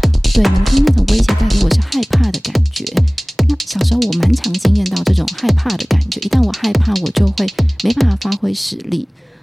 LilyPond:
<<
  \new Staff \with { instrumentName = "Analog synth bass" } { \clef bass \time 4/4 \key e \minor \tempo 4 = 143 r16 e,,16 e,,16 e,,16 r16 e,,16 e,,16 e,,16 r16 e,,16 g,,16 g,,16 r16 fis,,16 fis,,16 fis,,16 | r1 | r1 | r1 |
r1 | }
  \new DrumStaff \with { instrumentName = "Drums" } \drummode { \time 4/4 <hh bd>16 hh16 hho16 hh16 <hc hh bd>16 hh16 <hc hho>16 hh16 <hh bd>16 hh16 hho16 hh16 <hc hh bd>16 hh16 hho16 hh16 | <hh bd>16 hh16 hh16 hh16 <hh bd>16 hh16 hh16 hh16 <hh bd>16 hh16 hh16 hh16 <hh bd>16 hh16 hh16 hh16 | <hh bd>16 hh16 hh16 hh16 <hh bd>16 hh16 hh16 hh16 <hh bd>16 hh16 hh16 hh16 <hh bd>16 hh16 hh16 hh16 | <hh bd>16 hh16 hh16 hh16 <hh bd>16 hh16 hh16 hh16 <hh bd>16 hh16 hh16 hh16 <hh bd>16 hh16 hh16 hh16 |
<hh bd>16 hh16 hh16 hh16 <hh bd>16 hh16 hh16 hh16 <hh bd>16 hh16 hh16 hh16 <hh bd>16 hh16 hh16 hh16 | }
>>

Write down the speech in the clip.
对，我觉得那种威胁带给我是害怕的感觉。那小时候我蛮常经验到这种害怕的感觉，一旦我害怕，我就会没办法发挥实力。